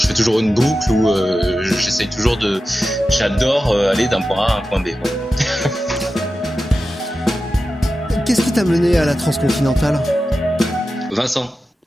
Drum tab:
CC |----------------|----------------|----------------|x---------------|
HH |x-x-x-x-x-x-x-x-|x-x-x-x-x-x-x-xx|x-x-x-x---------|--x-x-x-x-x-x-x-|
SD |----o-------o---|----o-------o---|-o--o---oo-oo-oo|----o-------o---|
BD |o-----o---o-----|o-----o-o-o-----|o-o---o---------|o-----o-o-o-----|

CC |----------------|
HH |x-x-x-x-x-x-xxx-|
SD |-o--o-------o---|
BD |o-----o---o-----|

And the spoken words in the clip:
Je fais toujours une boucle où euh, j'essaye toujours de. J'adore aller d'un point A à un point B. Voilà. Qu'est-ce qui t'a mené à la transcontinentale? Vincent.